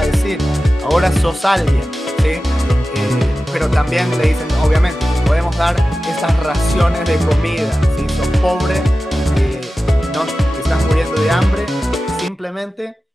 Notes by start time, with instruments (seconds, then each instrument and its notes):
Already playing: analog synth bass D1, analog polysynth A3 D4 F#4 C#5, string section F#5, downlifter
0.02 clean electric guitar D4 F#4 A4 C#5, closed hi-hat, shaker
0.14 kick, snare, closed hi-hat, ride, shaker
0.28 closed hi-hat, shaker
0.39 analog synth bass D2, analog polysynth A3 D4 F#4 C#5, open hi-hat, ride
0.54 closed hi-hat, shaker
0.65 clean electric guitar D4 F#4 A4 C#5, kick, closed hi-hat, ride, shaker
0.80 closed hi-hat, shaker
0.90 analog synth bass D2, analog polysynth A3 C#4 D4 F#4 C#5, clean electric guitar D5, open hi-hat, ride
1.04 analog synth bass D2, analog polysynth A3 C#4 D4 F#4 E5, closed hi-hat, shaker
1.16 analog synth bass D2, clean electric guitar D4 F#4 A4 C#5 F#5, kick, snare, closed hi-hat, ride, shaker
1.31 closed hi-hat, shaker
1.42 open hi-hat, ride
1.56 analog synth bass A1, muted clean electric guitar stroke, closed hi-hat, shaker
1.67 analog synth bass C#2, analog polysynth B3 C#4 E4 G#4 C#5, clean electric guitar E4 G#4 B4 C#5, string section B4 E5 C#6, kick, closed hi-hat, ride, shaker
1.82 closed hi-hat, shaker
1.93 muted clean electric guitar stroke, open hi-hat, ride
2.07 clean electric guitar E4 G#4 B4 C#5, closed hi-hat, shaker
2.19 kick, snare, closed hi-hat, ride, shaker
2.33 closed hi-hat, shaker
2.44 analog synth bass C#2, analog polysynth B3 C#4 E4 G#4 C#5, open hi-hat, ride
2.59 closed hi-hat, shaker
2.70 analog synth bass B2, clean electric guitar E4 G#4 B4 C#5, kick, closed hi-hat, ride, shaker
2.85 closed hi-hat, shaker
2.95 analog synth bass G#2, analog polysynth B3 C#4 E4 G#4 C#5, open hi-hat, ride
3.10 analog synth bass B2, analog polysynth B3 C#4 E4 G#4 F#5, closed hi-hat, shaker
3.21 analog synth bass C#2, clean electric guitar E4 G#4 B4 E5, kick, snare, closed hi-hat, ride, shaker
3.36 closed hi-hat, shaker
3.47 analog synth bass C#3, open hi-hat, ride
3.61 analog synth bass B1, muted clean electric guitar stroke, closed hi-hat, shaker
3.72 analog polysynth B3 D4 F#4 A4 D5, clean electric guitar F#4 A4 B4 D5, string section A5 D6, kick, closed hi-hat, ride, shaker
3.87 analog synth bass B2, closed hi-hat, shaker
3.98 muted clean electric guitar stroke, open hi-hat, ride
4.12 clean electric guitar F#4 A4 B4 D5, closed hi-hat, shaker
4.24 kick, snare, closed hi-hat, ride, shaker
4.38 closed hi-hat, shaker
4.49 analog synth bass B1, analog polysynth B3 D4 F#4 A4 D5, open hi-hat, ride
4.64 kick, closed hi-hat, shaker
4.75 analog synth bass A1, clean electric guitar F#4 A4 B4 D5, kick, closed hi-hat, ride, shaker
4.90 closed hi-hat, shaker
5.01 analog synth bass B1, analog polysynth B3 D4 F#4 A4 D5, clean electric guitar A5, open hi-hat, ride
5.15 analog polysynth B3 D4 F#4 A4 F#5, clean electric guitar F#5, closed hi-hat, shaker
5.26 clean electric guitar F#4 A4 B4 D5 E5, kick, snare, closed hi-hat, ride, shaker
5.41 closed hi-hat, shaker
5.52 analog synth bass A1, clean electric guitar D5, open hi-hat, ride
5.66 muted clean electric guitar stroke, closed hi-hat, shaker
5.77 analog synth bass A1, analog polysynth A3 C#4 E4 C#5 G#5, string section A3 G#5 C#6, clean electric guitar E4 G#4 A4 C#5, analog synth lead G#5, kick, closed hi-hat, ride, shaker
5.92 closed hi-hat, high conga, shaker
6.03 muted clean electric guitar stroke, open hi-hat, ride
6.17 clean electric guitar E4 G#4 A4 C#5, closed hi-hat, shaker
6.29 analog synth lead E5, kick, snare, closed hi-hat, ride, shaker
6.43 closed hi-hat, shaker
6.54 analog synth bass A1, analog polysynth A3 C#4 E4 C#5 G#5, open hi-hat, ride, high conga
6.69 closed hi-hat, low conga, shaker
6.80 analog synth bass E2, clean electric guitar E4 G#4 A4 C#5, analog synth lead E5, kick, closed hi-hat, ride, shaker
6.95 closed hi-hat, shaker
7.06 analog synth bass E2, analog polysynth A3 C#4 E4 G#4 C#5, open hi-hat, ride
7.20 analog synth bass E2, analog polysynth A3 C#4 E4 G#4 F#5, analog synth lead D5, closed hi-hat, high conga, shaker
7.31 analog synth bass A1, clean electric guitar E4 G#4 A4 E5, kick, snare, closed hi-hat, ride, shaker
7.46 closed hi-hat, shaker
7.57 analog synth bass A2, analog synth lead E5, open hi-hat, ride
7.71 analog synth bass D2, muted clean electric guitar stroke, closed hi-hat, shaker
7.82 analog polysynth A3 D4 F#4 C#5, clean electric guitar D4 F#4 A4 C#5, string section C#5 F#5, analog synth lead C#5, kick, closed hi-hat, ride, shaker
7.97 analog synth bass D1, closed hi-hat, high conga, shaker
8.08 muted clean electric guitar stroke, open hi-hat, ride
8.23 clean electric guitar D4 F#4 A4 C#5, closed hi-hat, shaker
8.34 kick, snare, closed hi-hat, ride, shaker
8.49 closed hi-hat, shaker
8.59 analog synth bass D2, analog polysynth A3 D4 F#4 C#5, open hi-hat, ride, high conga
8.74 closed hi-hat, low conga, shaker
8.85 clean electric guitar D4 F#4 A4 E5, kick, closed hi-hat, ride, shaker
9.00 closed hi-hat, shaker
9.11 analog synth bass D2, analog polysynth A3 C#4 D4 F#4 C#5, open hi-hat, ride
9.25 analog synth bass D2, analog polysynth A3 C#4 D4 F#4 E5, closed hi-hat, high conga, shaker
9.36 analog synth bass D2, clean electric guitar D4 F#4 A4 C#5, kick, snare, closed hi-hat, ride, shaker
9.51 closed hi-hat, shaker
9.63 open hi-hat, ride
9.77 analog synth bass A1, muted clean electric guitar stroke, closed hi-hat, shaker
9.87 analog synth bass C#2, analog polysynth B3 C#4 E4 G#4 C#5, clean electric guitar E4 G#4 B4 C#5, string section B4 E5 C#6, analog synth lead E5, kick, closed hi-hat, ride, shaker
10.03 closed hi-hat, high conga, shaker
10.14 muted clean electric guitar stroke, open hi-hat, ride
10.28 clean electric guitar E4 G#4 B4 C#5, closed hi-hat, shaker
10.39 analog synth lead C#5, kick, snare, closed hi-hat, ride, shaker
10.54 closed hi-hat, shaker
10.65 analog synth bass C#2, analog polysynth B3 C#4 E4 G#4 C#5, analog synth lead E5, open hi-hat, ride, high conga
10.79 closed hi-hat, low conga, shaker
10.91 analog synth bass B2, clean electric guitar E4 G#4 B4 E5, analog synth lead C#5, kick, closed hi-hat, ride, shaker
11.05 closed hi-hat, shaker
11.16 analog synth bass G#2, analog polysynth B3 C#4 E4 G#4 C#5, analog synth lead C#5, open hi-hat, ride
11.30 analog synth bass B2, analog polysynth B3 C#4 E4 G#4 F#5, closed hi-hat, high conga, shaker
11.42 analog synth bass C#2, clean electric guitar E4 G#4 B4 C#5, kick, snare, closed hi-hat, ride, shaker
11.56 closed hi-hat, shaker
11.68 analog synth bass C#3, analog synth lead B4, open hi-hat, ride
11.82 analog synth bass B1, muted clean electric guitar stroke, closed hi-hat, shaker
11.92 analog polysynth B3 D4 F#4 A4, clean electric guitar F#4 A4 B4 D5, analog synth lead A4, string section A5, closed hi-hat, ride, shaker
12.08 closed hi-hat, high conga, shaker
12.19 muted clean electric guitar stroke, open hi-hat, ride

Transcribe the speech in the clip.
a decir, ahora sos alguien, ¿sí? Eh, pero también le dicen, obviamente, te podemos dar estas raciones de comida, si sos pobre, eh, no te estás muriendo de hambre, simplemente